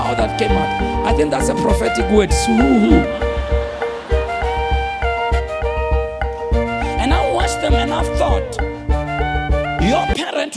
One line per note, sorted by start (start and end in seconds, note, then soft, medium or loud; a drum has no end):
0.00 0.48 A2 medium
0.00 0.18 A4 medium
0.00 0.19 D5 medium
0.00 0.19 F#5 medium
0.04 0.22 F5 medium
0.19 0.44 A3 soft
0.19 0.44 D4 soft
0.19 0.44 F#4 medium
0.19 0.34 A4 medium
0.19 0.35 D5 medium
0.19 0.33 F#5 medium
0.19 1.41 G5 loud
0.19 bombo rim medium
0.19 bombo low soft
0.34 0.48 D5 soft
0.34 0.49 F#5 soft
0.49 1.08 G2 medium
0.49 0.79 G4 medium
0.49 0.78 A#4 medium
0.49 0.79 D5 medium
0.49 0.78 G5 medium
0.49 0.79 A#5 medium
0.49 bombo low medium
0.79 1.28 A#3 soft
0.79 1.28 D4 soft
0.79 1.28 G4 medium
0.79 0.94 A#4 medium
0.79 0.93 D5 medium
0.79 0.95 G5 medium
0.79 0.93 A#5 medium
0.79 bombo rim soft
0.79 bombo low soft
0.94 1.08 A#4 soft
0.94 1.08 D5 medium
0.94 1.09 A#5 medium
0.94 bombo low soft
1.08 1.69 D3 medium
1.08 1.38 A#4 medium
1.08 1.39 D5 medium
1.08 1.38 G5 medium
1.08 1.39 A#5 medium
1.08 bombo low medium
1.39 1.64 A#3 soft
1.39 1.64 D4 soft
1.39 1.64 G4 medium
1.39 1.54 A#4 medium
1.39 1.54 D5 medium
1.39 1.55 G5 medium
1.39 1.53 A#5 medium
1.39 bombo rim medium
1.39 bombo low medium
1.55 1.68 A#4 soft
1.55 1.69 D5 soft
1.55 1.70 A#5 medium
1.69 1.98 A#4 medium
1.69 1.75 D5 medium
1.69 1.99 D5 medium
1.69 2.00 F5 medium
1.69 bombo low medium
1.84 2.01 F5 loud
1.99 2.15 A#4 medium
1.99 2.15 D5 medium
1.99 2.14 F5 medium
1.99 2.27 G5 medium
1.99 bombo rim medium
1.99 bombo low medium
2.15 2.29 D5 soft
2.15 2.30 F5 medium
2.15 bombo low medium
2.28 2.57 A#4 medium
2.28 2.58 D5 medium
2.28 2.59 F5 medium
2.28 2.60 G5 loud
2.28 2.33 A5 loud
2.28 bombo low medium
2.58 2.75 A#4 medium
2.58 2.75 D5 medium
2.58 2.89 F5 medium
2.58 2.74 F5 medium
2.58 bombo rim medium
2.58 bombo low medium
2.75 2.89 D5 soft
2.75 2.90 F5 soft
2.90 3.19 A#4 medium
2.90 3.20 D5 medium
2.90 3.06 F5 medium
2.90 3.20 F5 medium
2.90 bombo low medium
3.04 3.20 D5 medium
3.20 3.35 A#4 medium
3.20 3.77 D5 medium
3.20 3.36 D5 medium
3.20 3.34 F5 medium
3.20 bombo rim soft
3.20 bombo low medium
3.35 3.49 D5 soft
3.35 3.49 F5 medium
3.35 bombo low medium
3.49 3.79 A#4 medium
3.49 3.79 D5 medium
3.49 3.80 F5 medium
3.49 bombo low medium
3.80 3.95 A#4 medium
3.80 3.96 D5 medium
3.80 3.95 F5 medium
3.80 bombo rim medium
3.96 4.09 D5 soft
3.96 4.10 F5 soft
4.09 4.40 G4 medium
4.09 4.41 A#4 medium
4.09 4.41 D#5 medium
4.09 4.26 D#5 medium
4.09 4.40 G5 medium
4.09 4.41 A#5 medium
4.09 bombo low medium
4.27 4.41 F5 loud
4.41 4.56 A#4 medium
4.41 4.56 D#5 medium
4.41 4.56 G5 medium
4.41 5.06 G5 loud
4.41 4.56 A#5 medium
4.41 bombo rim soft
4.41 bombo low medium
4.56 4.71 A#4 soft
4.56 4.72 D#5 soft
4.56 4.71 A#5 medium
4.56 bombo low soft
4.71 5.00 A#4 medium
4.71 5.01 D#5 medium
4.71 5.00 G5 medium
4.71 5.01 A#5 medium
4.71 bombo low medium
5.01 5.16 A#4 medium
5.01 5.17 D#5 medium
5.01 5.32 F5 loud
5.01 5.16 G5 medium
5.01 5.16 A#5 medium
5.01 bombo rim medium
5.01 bombo low medium
5.17 5.31 A#4 soft
5.17 5.31 D#5 soft
5.17 5.31 A#5 medium
5.31 5.61 G4 medium
5.31 5.61 A#4 medium
5.31 5.62 D#5 medium
5.31 5.39 F5 medium
5.31 5.61 G5 medium
5.31 5.62 A#5 medium
5.31 bombo low medium
5.48 5.61 D#5 medium
5.62 5.77 A#4 medium
5.62 5.76 D#5 medium
5.62 6.18 D#5 medium
5.62 5.76 G5 medium
5.62 5.76 A#5 medium
5.62 bombo rim soft
5.62 bombo low soft
5.76 5.91 A#4 soft
5.76 5.91 D#5 soft
5.76 5.91 A#5 medium
5.76 bombo low medium
5.91 6.21 A#4 medium
5.91 6.22 D#5 medium
5.91 6.21 G5 medium
5.91 6.22 A#5 medium
5.91 bombo low medium
6.21 6.37 A#4 medium
6.21 6.37 D#5 medium
6.21 6.37 G5 medium
6.21 6.37 A#5 medium
6.21 bombo rim medium
6.21 bombo low medium
6.38 6.52 A#4 soft
6.38 6.53 D#5 soft
6.38 6.52 A#5 soft
6.51 7.67 A#2 medium
6.51 6.81 A#4 medium
6.51 6.66 D5 medium
6.51 6.82 D5 medium
6.51 6.82 F5 medium
6.51 bombo low medium
6.66 6.84 F5 medium
6.81 7.10 D4 medium
6.81 6.97 A#4 medium
6.81 6.97 D5 medium
6.81 6.97 F5 medium
6.81 6.87 A5 loud
6.81 bombo rim soft
6.81 bombo low soft
6.86 7.40 G5 loud
6.97 7.12 D5 soft
6.97 7.12 F5 medium
6.97 bombo low medium
7.11 7.40 A#4 medium
7.11 7.41 D5 medium
7.11 7.41 F5 medium
7.11 bombo low medium
7.40 7.70 D4 soft
7.40 7.56 A#4 medium
7.40 7.56 D5 medium
7.40 7.55 F5 medium
7.40 7.46 F#5 medium
7.40 bombo rim medium
7.40 bombo low medium
7.45 7.69 F5 medium
7.56 7.70 D5 soft
7.56 7.70 F5 medium
7.70 8.86 A#2 medium
7.70 7.98 A#4 medium
7.70 7.99 D5 medium
7.70 8.00 F5 medium
7.70 7.85 F5 medium
7.70 bombo low medium
7.87 8.00 D5 medium
7.99 8.29 D4 medium
7.99 8.15 A#4 medium
7.99 8.15 D5 medium
7.99 8.57 D5 medium
7.99 8.13 F5 medium
7.99 bombo rim medium
7.99 bombo low medium
8.14 8.29 D5 soft
8.14 8.29 F5 medium
8.14 bombo low medium
8.29 8.58 A#4 medium
8.29 8.59 A#4 medium
8.29 8.59 D5 medium
8.29 8.60 F5 medium
8.29 bombo low medium
8.59 8.89 D4 medium
8.59 8.75 A#4 medium
8.59 8.75 D5 medium
8.59 8.73 F5 medium
8.59 bombo rim medium
8.59 bombo low medium
8.74 8.89 D5 soft
8.74 8.89 F5 soft
8.89 10.05 D3 medium
8.89 9.19 A4 medium
8.89 9.19 D5 medium
8.89 9.05 D5 medium
8.89 9.20 F#5 medium
8.89 bombo low medium
9.06 9.23 F5 medium
9.19 9.48 F#4 medium
9.19 9.35 A4 medium
9.19 9.35 D5 medium
9.19 9.34 F#5 medium
9.19 9.50 F#5 medium
9.19 bombo rim soft
9.19 bombo low medium
9.34 9.50 D5 soft
9.34 9.50 F#5 soft
9.34 bombo low medium
9.49 9.78 A4 medium
9.49 9.66 D5 medium
9.49 9.79 D5 medium
9.49 9.80 F#5 medium
9.49 bombo low medium
9.65 9.79 F5 medium
9.79 10.08 F#4 medium
9.79 9.94 A4 medium
9.79 9.93 D5 medium
9.79 9.92 F#5 medium
9.79 10.13 G5 loud
9.79 bombo rim medium
9.79 bombo low medium
9.94 10.08 D5 soft
9.94 10.09 F#5 soft
10.08 10.13 G2 medium
10.08 10.13 G4 medium
10.08 10.13 A#4 medium
10.08 10.13 D5 medium
10.08 10.13 G5 medium
10.08 10.13 A#5 medium
10.08 bombo low medium